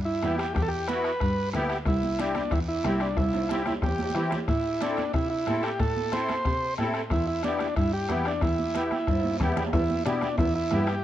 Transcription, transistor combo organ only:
0, 0, Header, 1, 2, 480
1, 0, Start_track
1, 0, Key_signature, 1, "minor"
1, 0, Tempo, 327690
1, 814, Time_signature, 4, 2, 24, 8
1, 16164, End_track
2, 0, Start_track
2, 0, Title_t, "Transistor combo organ"
2, 0, Program_c, 0, 18
2, 75, Note_on_c, 0, 64, 79
2, 531, Note_off_c, 0, 64, 0
2, 561, Note_on_c, 0, 67, 78
2, 778, Note_off_c, 0, 67, 0
2, 796, Note_on_c, 0, 67, 79
2, 912, Note_off_c, 0, 67, 0
2, 914, Note_on_c, 0, 69, 69
2, 1000, Note_on_c, 0, 67, 103
2, 1019, Note_off_c, 0, 69, 0
2, 1288, Note_on_c, 0, 71, 83
2, 1292, Note_off_c, 0, 67, 0
2, 2191, Note_off_c, 0, 71, 0
2, 2750, Note_on_c, 0, 64, 76
2, 3223, Note_on_c, 0, 62, 65
2, 3235, Note_off_c, 0, 64, 0
2, 3693, Note_on_c, 0, 64, 74
2, 3711, Note_off_c, 0, 62, 0
2, 3801, Note_off_c, 0, 64, 0
2, 3933, Note_on_c, 0, 64, 74
2, 4415, Note_on_c, 0, 62, 64
2, 4426, Note_off_c, 0, 64, 0
2, 4636, Note_off_c, 0, 62, 0
2, 4638, Note_on_c, 0, 64, 75
2, 5314, Note_off_c, 0, 64, 0
2, 5379, Note_on_c, 0, 64, 73
2, 5485, Note_off_c, 0, 64, 0
2, 5615, Note_on_c, 0, 67, 79
2, 6283, Note_off_c, 0, 67, 0
2, 6564, Note_on_c, 0, 64, 80
2, 7059, Note_on_c, 0, 62, 73
2, 7063, Note_off_c, 0, 64, 0
2, 7502, Note_off_c, 0, 62, 0
2, 7528, Note_on_c, 0, 64, 73
2, 7741, Note_off_c, 0, 64, 0
2, 7759, Note_on_c, 0, 64, 81
2, 8246, Note_on_c, 0, 67, 71
2, 8260, Note_off_c, 0, 64, 0
2, 8487, Note_on_c, 0, 69, 88
2, 8497, Note_off_c, 0, 67, 0
2, 8972, Note_on_c, 0, 72, 78
2, 8985, Note_off_c, 0, 69, 0
2, 9875, Note_off_c, 0, 72, 0
2, 10431, Note_on_c, 0, 64, 78
2, 10639, Note_off_c, 0, 64, 0
2, 10656, Note_on_c, 0, 64, 73
2, 10879, Note_off_c, 0, 64, 0
2, 10905, Note_on_c, 0, 62, 73
2, 11347, Note_off_c, 0, 62, 0
2, 11380, Note_on_c, 0, 64, 73
2, 11601, Note_off_c, 0, 64, 0
2, 11622, Note_on_c, 0, 67, 84
2, 12111, Note_on_c, 0, 62, 73
2, 12113, Note_off_c, 0, 67, 0
2, 12327, Note_off_c, 0, 62, 0
2, 12347, Note_on_c, 0, 64, 76
2, 13724, Note_off_c, 0, 64, 0
2, 14253, Note_on_c, 0, 64, 83
2, 14701, Note_off_c, 0, 64, 0
2, 14728, Note_on_c, 0, 62, 70
2, 15179, Note_off_c, 0, 62, 0
2, 15220, Note_on_c, 0, 64, 77
2, 15440, Note_off_c, 0, 64, 0
2, 15457, Note_on_c, 0, 64, 83
2, 15940, Note_on_c, 0, 67, 83
2, 15951, Note_off_c, 0, 64, 0
2, 16155, Note_off_c, 0, 67, 0
2, 16164, End_track
0, 0, End_of_file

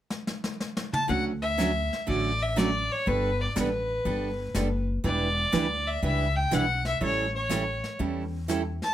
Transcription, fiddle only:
0, 0, Header, 1, 2, 480
1, 0, Start_track
1, 0, Key_signature, 2, "major"
1, 0, Tempo, 493827
1, 1059, Time_signature, 4, 2, 24, 8
1, 8686, End_track
2, 0, Start_track
2, 0, Title_t, "Fiddle"
2, 0, Program_c, 0, 110
2, 906, Note_on_c, 0, 81, 95
2, 1052, Note_off_c, 0, 81, 0
2, 1058, Note_on_c, 0, 78, 92
2, 1203, Note_off_c, 0, 78, 0
2, 1380, Note_on_c, 0, 76, 95
2, 1981, Note_off_c, 0, 76, 0
2, 2027, Note_on_c, 0, 74, 93
2, 2352, Note_on_c, 0, 76, 85
2, 2367, Note_off_c, 0, 74, 0
2, 2506, Note_on_c, 0, 74, 89
2, 2520, Note_off_c, 0, 76, 0
2, 2836, Note_on_c, 0, 73, 85
2, 2850, Note_off_c, 0, 74, 0
2, 2989, Note_on_c, 0, 71, 97
2, 3004, Note_off_c, 0, 73, 0
2, 3315, Note_on_c, 0, 74, 80
2, 3330, Note_off_c, 0, 71, 0
2, 3468, Note_off_c, 0, 74, 0
2, 3485, Note_on_c, 0, 71, 78
2, 4714, Note_off_c, 0, 71, 0
2, 4905, Note_on_c, 0, 74, 99
2, 5705, Note_on_c, 0, 76, 85
2, 5720, Note_off_c, 0, 74, 0
2, 5862, Note_off_c, 0, 76, 0
2, 5866, Note_on_c, 0, 76, 93
2, 6184, Note_on_c, 0, 79, 90
2, 6199, Note_off_c, 0, 76, 0
2, 6355, Note_on_c, 0, 78, 96
2, 6369, Note_off_c, 0, 79, 0
2, 6667, Note_off_c, 0, 78, 0
2, 6675, Note_on_c, 0, 76, 91
2, 6815, Note_off_c, 0, 76, 0
2, 6829, Note_on_c, 0, 73, 88
2, 7122, Note_off_c, 0, 73, 0
2, 7148, Note_on_c, 0, 73, 75
2, 7744, Note_off_c, 0, 73, 0
2, 8588, Note_on_c, 0, 81, 95
2, 8686, Note_off_c, 0, 81, 0
2, 8686, End_track
0, 0, End_of_file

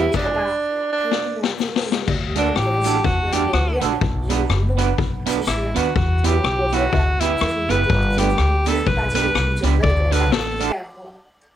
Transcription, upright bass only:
0, 0, Header, 1, 2, 480
1, 0, Start_track
1, 0, Key_signature, 2, "major"
1, 0, Tempo, 485044
1, 134, Time_signature, 4, 2, 24, 8
1, 10611, End_track
2, 0, Start_track
2, 0, Title_t, "Upright bass"
2, 0, Program_c, 0, 32
2, 2057, Note_on_c, 0, 38, 94
2, 2464, Note_off_c, 0, 38, 0
2, 2539, Note_on_c, 0, 33, 98
2, 2946, Note_off_c, 0, 33, 0
2, 3015, Note_on_c, 0, 40, 107
2, 3423, Note_off_c, 0, 40, 0
2, 3494, Note_on_c, 0, 38, 98
2, 3734, Note_off_c, 0, 38, 0
2, 3777, Note_on_c, 0, 34, 88
2, 3946, Note_off_c, 0, 34, 0
2, 3972, Note_on_c, 0, 35, 103
2, 4382, Note_off_c, 0, 35, 0
2, 4449, Note_on_c, 0, 30, 98
2, 4860, Note_off_c, 0, 30, 0
2, 4934, Note_on_c, 0, 35, 96
2, 5343, Note_off_c, 0, 35, 0
2, 5414, Note_on_c, 0, 33, 93
2, 5653, Note_off_c, 0, 33, 0
2, 5697, Note_on_c, 0, 39, 96
2, 5866, Note_off_c, 0, 39, 0
2, 5899, Note_on_c, 0, 40, 104
2, 6306, Note_off_c, 0, 40, 0
2, 6372, Note_on_c, 0, 35, 94
2, 6782, Note_off_c, 0, 35, 0
2, 6857, Note_on_c, 0, 38, 106
2, 7265, Note_off_c, 0, 38, 0
2, 7334, Note_on_c, 0, 40, 103
2, 7574, Note_off_c, 0, 40, 0
2, 7608, Note_on_c, 0, 30, 96
2, 7781, Note_off_c, 0, 30, 0
2, 7815, Note_on_c, 0, 31, 102
2, 8223, Note_off_c, 0, 31, 0
2, 8298, Note_on_c, 0, 38, 99
2, 8705, Note_off_c, 0, 38, 0
2, 8778, Note_on_c, 0, 35, 112
2, 9185, Note_off_c, 0, 35, 0
2, 9253, Note_on_c, 0, 36, 92
2, 9493, Note_off_c, 0, 36, 0
2, 9531, Note_on_c, 0, 37, 90
2, 9703, Note_off_c, 0, 37, 0
2, 9734, Note_on_c, 0, 38, 99
2, 10200, Note_off_c, 0, 38, 0
2, 10200, Note_on_c, 0, 33, 105
2, 10611, Note_off_c, 0, 33, 0
2, 10611, End_track
0, 0, End_of_file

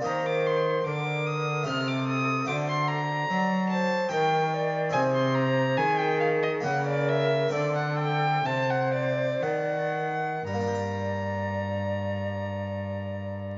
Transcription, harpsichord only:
0, 0, Header, 1, 2, 480
1, 0, Start_track
1, 0, Key_signature, -2, "minor"
1, 0, Tempo, 814111
1, 32, Time_signature, 3, 2, 24, 8
1, 2912, Tempo, 862069
1, 4352, Tempo, 923077
1, 4832, Tempo, 977199
1, 5312, Tempo, 1048951
1, 7209, End_track
2, 0, Start_track
2, 0, Title_t, "Harpsichord"
2, 0, Program_c, 0, 6
2, 4, Note_on_c, 0, 58, 56
2, 15, Note_on_c, 0, 67, 58
2, 23, Note_on_c, 0, 75, 56
2, 31, Note_on_c, 0, 51, 63
2, 480, Note_off_c, 0, 58, 0
2, 484, Note_off_c, 0, 51, 0
2, 508, Note_on_c, 0, 50, 62
2, 955, Note_off_c, 0, 67, 0
2, 959, Note_off_c, 0, 75, 0
2, 961, Note_on_c, 0, 57, 66
2, 963, Note_off_c, 0, 50, 0
2, 969, Note_on_c, 0, 67, 64
2, 978, Note_on_c, 0, 75, 66
2, 988, Note_on_c, 0, 48, 73
2, 1435, Note_off_c, 0, 57, 0
2, 1442, Note_on_c, 0, 57, 56
2, 1444, Note_off_c, 0, 67, 0
2, 1445, Note_off_c, 0, 48, 0
2, 1449, Note_off_c, 0, 75, 0
2, 1452, Note_on_c, 0, 66, 57
2, 1460, Note_on_c, 0, 72, 61
2, 1468, Note_on_c, 0, 50, 62
2, 1924, Note_off_c, 0, 50, 0
2, 1948, Note_on_c, 0, 54, 68
2, 2393, Note_off_c, 0, 57, 0
2, 2398, Note_off_c, 0, 66, 0
2, 2402, Note_off_c, 0, 72, 0
2, 2406, Note_off_c, 0, 54, 0
2, 2410, Note_on_c, 0, 67, 70
2, 2418, Note_on_c, 0, 70, 72
2, 2428, Note_on_c, 0, 51, 81
2, 2886, Note_on_c, 0, 60, 60
2, 2887, Note_off_c, 0, 67, 0
2, 2888, Note_off_c, 0, 51, 0
2, 2891, Note_off_c, 0, 70, 0
2, 2893, Note_on_c, 0, 63, 64
2, 2903, Note_on_c, 0, 68, 62
2, 2911, Note_on_c, 0, 48, 65
2, 3356, Note_off_c, 0, 48, 0
2, 3382, Note_on_c, 0, 51, 72
2, 3826, Note_off_c, 0, 60, 0
2, 3829, Note_off_c, 0, 63, 0
2, 3834, Note_off_c, 0, 68, 0
2, 3839, Note_on_c, 0, 58, 68
2, 3840, Note_off_c, 0, 51, 0
2, 3847, Note_on_c, 0, 61, 75
2, 3856, Note_on_c, 0, 67, 68
2, 3864, Note_on_c, 0, 49, 77
2, 4327, Note_off_c, 0, 58, 0
2, 4327, Note_on_c, 0, 57, 59
2, 4331, Note_off_c, 0, 61, 0
2, 4332, Note_off_c, 0, 49, 0
2, 4336, Note_off_c, 0, 67, 0
2, 4337, Note_on_c, 0, 60, 64
2, 4345, Note_on_c, 0, 69, 62
2, 4353, Note_on_c, 0, 50, 73
2, 4812, Note_off_c, 0, 50, 0
2, 4834, Note_on_c, 0, 48, 66
2, 5281, Note_off_c, 0, 57, 0
2, 5293, Note_off_c, 0, 48, 0
2, 5313, Note_on_c, 0, 51, 66
2, 5765, Note_off_c, 0, 60, 0
2, 5768, Note_off_c, 0, 69, 0
2, 5772, Note_off_c, 0, 51, 0
2, 5789, Note_on_c, 0, 55, 63
2, 5821, Note_on_c, 0, 58, 60
2, 5853, Note_on_c, 0, 62, 60
2, 5885, Note_on_c, 0, 67, 62
2, 5917, Note_on_c, 0, 74, 64
2, 7209, Note_off_c, 0, 55, 0
2, 7209, Note_off_c, 0, 58, 0
2, 7209, Note_off_c, 0, 62, 0
2, 7209, Note_off_c, 0, 67, 0
2, 7209, Note_off_c, 0, 74, 0
2, 7209, End_track
0, 0, End_of_file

